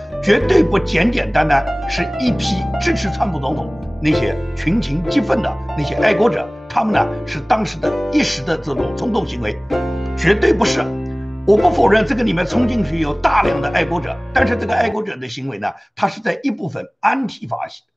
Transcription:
0.00 0.44 F#3 medium
0.00 0.44 C4 medium
0.00 0.43 D#4 medium
0.00 0.27 C5 medium
0.00 0.12 D5 medium
0.00 0.43 D#5 medium
0.00 0.43 F#5 loud
0.00 0.43 G5 medium
0.00 0.44 A5 medium
0.10 0.39 F#1 medium
0.10 0.27 D5 medium
0.27 0.42 C5 medium
0.40 1.92 G1 loud
0.40 2.23 F3 medium
0.40 2.23 A3 soft
0.40 2.24 B3 medium
0.40 2.24 E4 medium
0.40 0.74 B4 medium
0.75 1.03 A4 medium
1.37 1.52 D5 medium
1.52 1.67 E5 medium
1.67 1.82 F5 medium
1.82 1.97 G5 medium
1.96 2.24 B1 medium
1.96 2.13 F5 medium
2.13 2.44 E5 medium
2.27 3.78 C2 loud
2.27 3.16 E3 medium
2.27 3.16 A3 medium
2.27 3.16 A#3 medium
2.27 3.17 D4 medium
2.44 2.58 G5 loud
2.59 2.75 G5 medium
2.74 2.79 F5 medium
2.90 3.05 E5 medium
3.05 3.63 G5 medium
3.51 3.79 E3 soft
3.51 3.79 A3 soft
3.51 3.79 A#3 soft
3.51 3.79 D4 medium
3.82 4.11 E1 medium
4.11 5.02 F1 medium
4.11 4.94 E4 loud
4.11 4.95 F4 loud
4.11 4.95 A4 loud
4.11 4.95 C5 loud
4.11 4.96 E5 loud
5.04 6.00 C2 medium
5.04 5.88 E4 medium
5.04 5.88 F4 medium
5.04 5.89 A4 medium
5.04 5.89 C5 medium
5.04 5.38 E5 medium
5.37 5.67 A5 medium
5.37 5.66 C6 medium
5.68 5.82 F5 medium
5.68 5.83 A5 medium
5.84 6.06 D5 medium
5.84 6.13 F5 medium
5.97 6.89 D2 loud
5.97 6.88 D3 medium
5.97 6.81 D4 loud
5.97 6.81 F4 medium
5.97 6.82 A4 medium
5.97 6.82 C5 medium
5.97 6.06 C#5 loud
6.08 6.86 D5 loud
6.90 7.86 A1 medium
6.90 7.74 D4 medium
6.90 6.98 E4 medium
6.90 7.75 A4 medium
6.90 7.75 C5 medium
6.90 7.76 D5 medium
6.98 7.78 F4 medium
7.83 8.75 G1 loud
7.83 8.74 G2 medium
7.83 8.67 D4 loud
7.83 8.67 F4 medium
7.83 8.68 G4 medium
7.83 7.92 A#4 medium
7.83 8.69 D5 loud
7.92 8.71 B4 medium
8.76 9.68 C2 medium
8.76 9.68 C3 medium
8.76 9.60 D4 medium
8.76 9.60 F4 medium
8.76 9.61 G4 medium
8.76 9.61 A#4 medium
8.76 9.62 C5 medium
9.70 10.61 C2 loud
9.70 10.61 C3 medium
9.70 10.54 C4 loud
9.70 10.54 F4 loud
9.70 10.55 A4 loud
9.70 10.55 C5 loud
9.70 10.55 F5 loud
10.64 11.55 C2 medium
10.64 11.55 C3 medium
10.64 11.47 C4 medium
10.64 11.47 E4 medium
10.64 11.48 G4 medium
10.64 11.48 C5 medium
10.64 11.49 E5 medium
11.57 12.48 F1 medium
11.57 12.40 E4 medium
11.57 12.41 F4 medium
11.57 12.41 A4 medium
11.57 12.41 C5 medium
11.57 12.42 E5 loud
12.50 13.41 F1 medium
12.50 13.33 D#4 medium
12.50 13.34 F4 medium
12.50 13.35 A4 medium
12.50 13.35 C5 medium
12.50 12.59 D5 medium
12.60 13.39 D#5 medium
13.43 14.34 A#1 loud
13.43 14.34 A#2 medium
13.43 14.27 C#4 loud
13.43 14.27 F4 loud
13.43 14.28 A#4 medium
13.43 14.28 C5 loud
13.43 14.29 C#5 loud
14.36 14.92 F2 medium
14.36 14.92 C#4 medium
14.36 14.92 F4 medium
14.36 14.69 A#4 medium
14.36 14.70 C5 medium
14.36 14.70 E5 medium
14.69 14.84 F5 medium
14.69 14.92 A5 medium
14.84 14.92 E5 medium
14.84 14.92 G5 medium

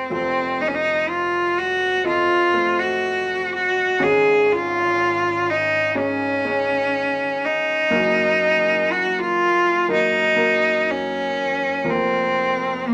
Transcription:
0.00 0.10 F3 medium
0.00 0.10 C4 soft
0.00 0.11 C4 medium
0.00 0.11 A4 soft
0.00 0.11 C5 medium
0.00 2.05 D#5 medium
0.10 3.97 F1 soft
0.10 3.97 F2 soft
0.10 1.85 F3 medium
0.10 1.85 C4 soft
0.10 0.62 C4 medium
0.10 1.85 A4 soft
0.10 1.85 C5 medium
0.61 0.69 D#4 medium
0.68 0.76 C#4 medium
0.75 1.10 D#4 medium
1.09 1.60 F4 medium
1.58 2.06 F#4 medium
2.04 2.48 F3 soft
2.04 2.48 C4 medium
2.04 2.81 F4 medium
2.04 2.49 A4 soft
2.04 2.49 D#5 medium
2.54 3.85 A3 medium
2.54 3.85 C4 soft
2.54 3.85 A4 soft
2.54 3.85 C5 medium
2.79 3.52 F#4 medium
3.54 4.05 F#4 medium
3.99 7.87 G#1 medium
3.99 7.87 G#2 soft
3.99 5.74 G#3 medium
3.99 5.74 C#4 medium
3.99 5.74 D#4 medium
3.99 5.74 C#5 medium
4.03 4.54 G#4 medium
4.53 5.52 F4 medium
5.50 5.99 D#4 medium
5.95 6.39 G#3 soft
5.95 6.39 C#4 soft
5.95 7.47 C#4 medium
5.95 6.39 D#4 medium
5.95 6.39 C#5 medium
6.45 7.76 G#3 medium
6.45 7.76 C#4 medium
6.45 7.76 D#4 soft
6.45 7.76 C#5 medium
7.45 8.93 D#4 medium
7.91 11.80 F#1 medium
7.91 11.80 F#2 soft
7.91 9.66 F#3 medium
7.91 9.66 A#3 medium
7.91 9.66 D#4 medium
7.91 9.66 A#4 medium
8.92 9.20 F#4 medium
9.19 9.90 F4 medium
9.88 10.32 F#3 medium
9.88 10.32 A#3 soft
9.88 10.32 D#4 soft
9.88 10.32 A#4 medium
9.93 10.92 D#4 medium
10.36 11.68 F#3 medium
10.36 11.68 A#3 soft
10.36 11.68 D#4 soft
10.36 11.68 A#4 medium
10.91 11.92 C#4 medium
11.84 12.94 F1 soft
11.84 12.94 F2 medium
11.84 12.94 F3 medium
11.84 12.94 A#3 medium
11.84 12.94 C4 medium
11.84 12.94 A#4 medium
11.90 12.88 C4 medium
12.87 12.94 A#3 medium

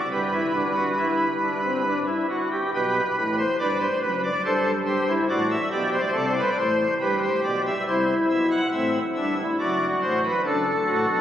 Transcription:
0.12 2.00 G1 medium
0.12 1.99 G2 medium
0.12 0.31 G4 medium
0.12 1.99 B4 medium
0.33 0.52 E4 medium
0.54 0.73 D4 medium
0.76 0.95 F#4 medium
0.98 1.25 E4 medium
1.42 1.61 D4 medium
1.64 1.83 C4 medium
1.87 2.06 D4 medium
2.07 2.26 E4 medium
2.30 2.49 F#4 medium
2.51 2.70 G4 medium
2.74 3.01 B1 medium
2.74 3.00 B2 medium
2.74 3.01 G4 medium
2.74 3.15 B4 medium
3.17 3.44 A1 medium
3.17 3.44 A2 medium
3.17 3.35 B4 medium
3.38 3.56 C5 medium
3.59 3.86 G1 medium
3.59 3.86 G2 medium
3.59 3.86 B4 medium
3.59 3.78 D5 medium
3.80 3.99 C5 medium
4.03 4.29 F#1 medium
4.03 4.29 F#2 medium
4.03 4.21 B4 medium
4.24 4.42 D5 medium
4.45 5.18 G1 medium
4.45 5.18 G2 medium
4.45 4.72 A4 medium
4.45 4.71 C5 medium
4.86 5.05 G4 loud
4.86 5.13 C5 medium
5.08 5.27 E4 medium
5.29 5.55 A1 medium
5.29 5.56 A2 medium
5.29 5.56 F#4 loud
5.29 5.47 D5 medium
5.50 5.69 E5 medium
5.71 5.98 B1 medium
5.71 5.98 B2 medium
5.71 5.98 G4 loud
5.71 5.90 D5 medium
5.93 6.01 C5 medium
6.01 6.09 D5 medium
6.07 6.16 C5 medium
6.11 6.40 C2 loud
6.11 6.39 C3 medium
6.11 6.32 A4 loud
6.17 6.25 D5 medium
6.26 6.34 C5 medium
6.33 6.41 D5 medium
6.38 6.55 B4 loud
6.42 6.49 C5 medium
6.49 6.57 D5 medium
6.58 6.84 A1 medium
6.58 6.84 A2 medium
6.58 6.95 C5 loud
7.00 7.27 G1 medium
7.00 7.27 G2 medium
7.00 7.74 G4 loud
7.00 7.19 B4 medium
7.22 7.41 C5 medium
7.43 7.70 B1 medium
7.43 7.70 B2 medium
7.43 7.62 D5 medium
7.67 7.84 E5 medium
7.87 8.14 C2 medium
7.87 8.14 C3 medium
7.87 8.61 E4 medium
7.87 8.14 C5 medium
8.30 8.56 B1 medium
8.30 8.56 B2 medium
8.30 8.48 E5 medium
8.51 8.69 F#5 medium
8.72 8.99 A1 medium
8.72 8.99 A2 medium
8.72 8.99 C4 medium
8.72 8.99 E5 medium
9.15 9.42 G1 medium
9.15 9.42 G2 medium
9.15 9.34 D4 medium
9.15 9.42 E5 medium
9.38 9.56 E4 medium
9.59 9.86 F#1 medium
9.59 9.86 F#2 medium
9.59 10.32 F#4 medium
9.59 9.86 D5 medium
10.02 10.28 A1 medium
10.02 10.28 A2 medium
10.02 10.20 C5 medium
10.24 10.41 B4 medium
10.45 10.71 F#1 medium
10.45 10.71 F#2 medium
10.45 10.71 D4 medium
10.45 11.21 A4 medium
10.87 11.05 A1 medium
10.87 11.05 A2 medium
10.87 11.21 F#4 medium
11.08 11.21 B1 medium
11.08 11.21 B2 medium

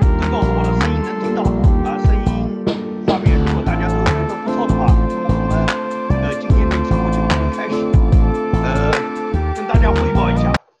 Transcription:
0.00 0.33 D#2 loud
0.00 1.18 G3 medium
0.00 1.18 A#3 medium
0.00 1.19 D4 medium
0.00 1.19 F4 medium
0.00 2.41 G4 medium
0.00 1.20 G4 medium
0.00 1.25 A4 loud
0.00 0.84 A#4 loud
0.00 2.41 F5 medium
0.00 2.41 A5 medium
0.00 2.42 C6 medium
0.00 kick loud
0.00 closed hi-hat medium
0.00 cabasa medium
0.23 clap soft
0.23 closed hi-hat soft
0.23 cabasa soft
0.42 0.83 A#1 loud
0.42 closed hi-hat medium
0.64 closed hi-hat medium
0.64 cabasa medium
0.82 0.99 D#2 loud
0.82 1.38 A4 loud
0.82 clap loud
0.82 closed hi-hat medium
0.82 cabasa medium
1.04 closed hi-hat medium
1.04 cabasa medium
1.22 2.44 G3 medium
1.22 2.45 A#3 medium
1.22 2.45 D4 medium
1.22 2.45 F4 medium
1.22 2.46 A4 loud
1.22 closed hi-hat medium
1.44 1.64 A#1 medium
1.44 closed hi-hat medium
1.44 cabasa medium
1.64 1.80 D#2 medium
1.64 2.41 G4 medium
1.64 kick loud
1.64 closed hi-hat medium
1.64 cabasa medium
1.85 cabasa soft
2.04 kick loud
2.04 closed hi-hat medium
2.26 2.45 A#1 medium
2.26 closed hi-hat medium
2.26 cabasa medium
2.67 snare medium
3.08 snare loud
3.24 3.57 D2 loud
3.24 4.42 A3 medium
3.24 4.43 C4 medium
3.24 4.43 D4 medium
3.24 4.44 F4 medium
3.24 4.44 A4 medium
3.24 9.30 C5 medium
3.24 10.57 F5 medium
3.24 10.57 A5 medium
3.24 10.57 D6 medium
3.24 kick loud
3.24 closed hi-hat loud
3.24 crash loud
3.24 cabasa medium
3.48 clap soft
3.48 closed hi-hat medium
3.48 cabasa soft
3.66 4.07 A1 loud
3.66 4.49 A4 loud
3.66 closed hi-hat medium
3.88 closed hi-hat soft
3.88 cabasa medium
4.07 4.23 D2 loud
4.07 clap loud
4.07 closed hi-hat loud
4.07 cabasa medium
4.29 closed hi-hat medium
4.29 cabasa medium
4.46 6.45 A3 medium
4.46 6.46 C4 medium
4.46 6.46 D4 medium
4.46 6.46 F4 medium
4.46 6.47 A4 loud
4.46 4.88 C5 loud
4.46 closed hi-hat medium
4.69 4.83 A1 medium
4.69 closed hi-hat medium
4.69 cabasa medium
4.88 5.04 A1 loud
4.88 6.12 C5 loud
4.88 kick loud
4.88 closed hi-hat loud
4.88 cabasa medium
5.10 closed hi-hat medium
5.10 cabasa soft
5.29 5.45 A1 loud
5.29 closed hi-hat medium
5.50 5.65 A1 medium
5.50 closed hi-hat medium
5.50 cabasa medium
5.69 clap loud
5.69 closed hi-hat loud
5.69 cabasa medium
5.91 closed hi-hat medium
5.91 cabasa medium
6.10 6.26 C2 medium
6.10 6.43 D5 loud
6.10 closed hi-hat medium
6.31 closed hi-hat medium
6.31 cabasa medium
6.44 6.52 D5 medium
6.49 6.81 D2 loud
6.49 7.67 A3 medium
6.49 7.67 C4 medium
6.49 7.67 D4 medium
6.49 7.68 F4 medium
6.49 7.68 A4 medium
6.49 7.87 C5 loud
6.49 kick loud
6.49 closed hi-hat medium
6.49 cabasa medium
6.72 clap soft
6.72 closed hi-hat medium
6.72 cabasa soft
6.91 7.31 A1 loud
6.91 closed hi-hat medium
7.12 closed hi-hat medium
7.12 cabasa medium
7.31 7.48 D2 loud
7.31 clap loud
7.31 closed hi-hat medium
7.31 cabasa medium
7.53 closed hi-hat medium
7.53 cabasa soft
7.70 9.31 A3 medium
7.70 9.31 C4 medium
7.70 9.32 D4 medium
7.70 9.32 F4 medium
7.70 9.32 A4 loud
7.70 closed hi-hat medium
7.93 8.08 A1 medium
7.93 kick loud
7.93 closed hi-hat medium
7.93 cabasa medium
8.12 8.29 A1 loud
8.12 9.30 A4 loud
8.12 kick loud
8.12 closed hi-hat loud
8.12 cabasa medium
8.34 closed hi-hat medium
8.34 cabasa soft
8.53 8.69 A1 medium
8.53 closed hi-hat medium
8.75 8.89 A1 medium
8.75 closed hi-hat medium
8.75 cabasa medium
8.93 clap loud
8.93 closed hi-hat medium
8.93 cabasa medium
9.15 closed hi-hat medium
9.15 cabasa soft
9.34 9.50 D#2 medium
9.34 10.57 G4 medium
9.34 9.76 G4 loud
9.34 closed hi-hat medium
9.56 closed hi-hat medium
9.56 cabasa medium
9.73 10.06 D#2 loud
9.73 10.57 D3 medium
9.73 10.57 G3 medium
9.73 10.57 A#3 medium
9.73 10.57 F4 medium
9.73 10.39 A#4 loud
9.73 10.57 A#4 medium
9.73 kick loud
9.73 closed hi-hat medium
9.73 cabasa medium
9.96 clap soft
9.96 closed hi-hat medium
9.96 cabasa soft
10.15 10.55 A#1 loud
10.15 closed hi-hat medium
10.36 10.57 D#5 loud
10.36 closed hi-hat medium
10.36 cabasa medium

